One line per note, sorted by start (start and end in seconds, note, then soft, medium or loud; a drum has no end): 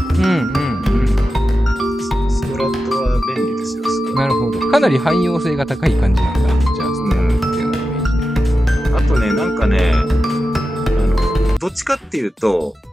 0.10 0.21 E2 medium
0.10 0.30 C4 medium
0.10 0.30 D4 medium
0.10 0.30 F4 medium
0.10 cajon bass medium
0.24 0.39 F6 medium
0.24 cajon slap medium
0.55 0.70 D6 medium
0.55 cajon bass loud
0.55 cajon slap medium
0.86 1.25 G1 loud
0.86 1.31 A#3 medium
0.86 1.31 F4 medium
0.86 1.31 G4 loud
0.86 cajon bass loud
1.18 cajon slap medium
1.35 1.71 A1 medium
1.35 1.55 A#3 medium
1.35 1.55 F4 medium
1.35 1.55 G4 medium
1.35 1.47 A#5 medium
1.35 cajon bass loud
1.49 cajon slap medium
1.66 1.78 F6 medium
1.79 2.02 A#3 medium
1.79 2.02 F4 medium
1.79 2.02 G4 medium
1.79 1.96 D6 medium
2.11 2.36 G1 loud
2.11 2.33 A#3 medium
2.11 2.33 F4 medium
2.11 2.34 G4 loud
2.11 2.27 A#5 medium
2.11 cajon bass medium
2.42 cajon bass medium
2.59 2.80 A#3 medium
2.59 2.80 F4 medium
2.59 2.80 G4 medium
2.59 2.72 C6 medium
2.74 cajon slap medium
2.91 3.04 D6 medium
3.05 3.19 F1 medium
3.23 3.35 D6 medium
3.36 3.80 A#3 medium
3.36 3.81 D4 medium
3.36 3.81 A4 loud
3.85 4.05 A#3 medium
3.85 4.05 D4 medium
3.85 4.05 A4 medium
3.85 3.97 D6 medium
4.17 4.29 C6 medium
4.29 4.52 A#3 medium
4.29 4.52 D4 medium
4.29 4.52 A4 medium
4.29 4.46 C6 medium
4.61 4.83 A#3 medium
4.61 4.83 D4 medium
4.61 4.84 A4 loud
4.61 4.77 D6 medium
5.09 5.30 A#3 medium
5.09 5.30 D4 medium
5.09 5.30 A4 medium
5.09 5.22 D6 medium
5.86 6.25 A#1 loud
5.86 10.82 D3 medium
5.86 6.30 A#3 medium
5.86 10.82 A#3 medium
5.86 6.31 D4 medium
5.86 6.31 A4 loud
5.86 8.34 A4 medium
5.86 cajon bass loud
6.04 cajon slap soft
6.17 6.33 A#5 medium
6.17 cajon slap loud
6.35 6.71 C2 medium
6.35 6.55 A#3 medium
6.35 6.55 D4 medium
6.35 6.55 A4 medium
6.35 cajon bass medium
6.49 cajon slap medium
6.66 6.79 C6 medium
6.66 cajon slap soft
6.80 7.02 A#3 medium
6.80 7.02 D4 medium
6.80 7.02 A4 medium
6.80 6.96 D6 medium
6.80 cajon slap soft
6.98 cajon slap soft
7.11 7.36 A#1 loud
7.11 7.33 A#3 medium
7.11 7.33 D4 medium
7.11 7.34 A4 loud
7.11 cajon bass loud
7.29 cajon slap soft
7.42 7.58 E6 medium
7.42 cajon bass medium
7.60 7.80 A#3 medium
7.60 7.80 D4 medium
7.60 7.80 A4 medium
7.60 cajon slap soft
7.73 cajon slap medium
7.91 cajon slap soft
8.04 8.19 A1 medium
8.04 8.21 F6 medium
8.04 cajon slap soft
8.22 cajon slap soft
8.36 8.75 A#1 loud
8.36 8.81 A#3 medium
8.36 8.81 D4 medium
8.36 10.84 A4 medium
8.36 8.81 A4 loud
8.36 cajon bass loud
8.54 cajon slap soft
8.67 8.83 G6 medium
8.67 cajon slap medium
8.85 9.21 A1 medium
8.85 9.05 A#3 medium
8.85 9.05 D4 medium
8.85 9.05 A4 medium
8.85 cajon bass loud
8.99 cajon slap medium
9.16 9.28 F6 medium
9.16 cajon slap soft
9.30 9.52 A#3 medium
9.30 9.52 D4 medium
9.30 9.53 A4 medium
9.30 9.46 F6 medium
9.30 cajon slap soft
9.48 cajon slap soft
9.61 10.01 A#1 loud
9.61 9.84 A#3 medium
9.61 9.84 D4 medium
9.61 9.84 A4 loud
9.61 cajon slap soft
9.79 cajon slap loud
9.93 10.08 E6 medium
9.93 cajon slap soft
10.10 10.21 C2 medium
10.10 10.30 A#3 medium
10.10 10.30 D4 medium
10.10 10.30 A4 medium
10.10 cajon bass medium
10.24 10.39 D6 medium
10.24 cajon slap loud
10.42 cajon slap soft
10.55 10.71 E6 medium
10.55 cajon bass loud
10.55 cajon slap loud
10.73 cajon slap soft
10.86 11.26 F1 loud
10.86 11.57 F3 medium
10.86 11.57 A3 medium
10.86 11.31 E4 medium
10.86 11.31 F4 medium
10.86 11.57 A4 medium
10.86 11.31 A4 loud
10.86 cajon bass loud
11.04 cajon slap soft
11.18 11.33 C6 medium
11.18 cajon slap loud
11.35 11.57 G1 medium
11.35 11.55 E4 medium
11.35 11.55 F4 medium
11.35 11.55 A4 medium
11.35 cajon bass loud
11.49 cajon slap medium